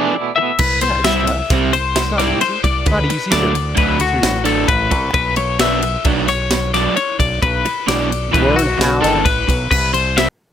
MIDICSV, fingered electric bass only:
0, 0, Header, 1, 2, 480
1, 0, Start_track
1, 0, Tempo, 455581
1, 625, Time_signature, 5, 2, 24, 8
1, 10838, End_track
2, 0, Start_track
2, 0, Title_t, "Fingered electric bass"
2, 0, Program_c, 0, 33
2, 624, Note_on_c, 0, 36, 100
2, 1481, Note_off_c, 0, 36, 0
2, 1582, Note_on_c, 0, 36, 93
2, 2441, Note_off_c, 0, 36, 0
2, 2780, Note_on_c, 0, 36, 92
2, 2996, Note_off_c, 0, 36, 0
2, 3018, Note_on_c, 0, 38, 98
2, 3235, Note_off_c, 0, 38, 0
2, 3510, Note_on_c, 0, 38, 101
2, 3936, Note_off_c, 0, 38, 0
2, 3978, Note_on_c, 0, 38, 95
2, 4409, Note_off_c, 0, 38, 0
2, 4458, Note_on_c, 0, 33, 99
2, 4889, Note_off_c, 0, 33, 0
2, 4937, Note_on_c, 0, 33, 98
2, 5174, Note_off_c, 0, 33, 0
2, 5174, Note_on_c, 0, 36, 110
2, 5393, Note_off_c, 0, 36, 0
2, 5414, Note_on_c, 0, 35, 108
2, 6276, Note_off_c, 0, 35, 0
2, 6370, Note_on_c, 0, 35, 102
2, 7234, Note_off_c, 0, 35, 0
2, 7583, Note_on_c, 0, 35, 99
2, 7798, Note_off_c, 0, 35, 0
2, 7824, Note_on_c, 0, 35, 102
2, 8039, Note_off_c, 0, 35, 0
2, 8304, Note_on_c, 0, 35, 99
2, 8734, Note_off_c, 0, 35, 0
2, 8793, Note_on_c, 0, 35, 97
2, 9219, Note_off_c, 0, 35, 0
2, 9264, Note_on_c, 0, 35, 97
2, 9480, Note_off_c, 0, 35, 0
2, 9511, Note_on_c, 0, 31, 81
2, 9725, Note_off_c, 0, 31, 0
2, 9748, Note_on_c, 0, 33, 88
2, 9964, Note_off_c, 0, 33, 0
2, 9992, Note_on_c, 0, 35, 97
2, 10206, Note_off_c, 0, 35, 0
2, 10233, Note_on_c, 0, 36, 107
2, 10838, Note_off_c, 0, 36, 0
2, 10838, End_track
0, 0, End_of_file